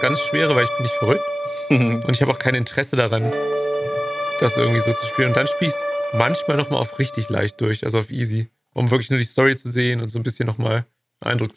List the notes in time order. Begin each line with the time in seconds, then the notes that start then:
Already playing: D3 D5 D6
3.19 D3 F5
3.24 A3
3.29 D4 D5 D6
3.42 D5
3.52 D5
3.64 D5
3.74 D5
3.84 D5
3.94 D5
4.07 D5
4.17 D5
4.26 D5
4.37 D5
4.48 D5
4.59 D5
4.69 D5
4.80 D5
4.90 D5
5.00 D5
5.11 D5
5.21 D5
5.32 D5
5.42 D5
5.52 D5
5.63 D5
5.73 D5
5.82 D5
5.92 D5
6.04 D5
6.14 D5
6.24 D5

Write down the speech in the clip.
ganz Schwere, weil ich bin nicht verrückt. Und ich habe auch kein Interesse daran, das irgendwie so zu spielen. Und dann spielst manchmal nochmal auf richtig leicht durch, also auf Easy, um wirklich nur die Story zu sehen und so ein bisschen nochmal einen Eindruck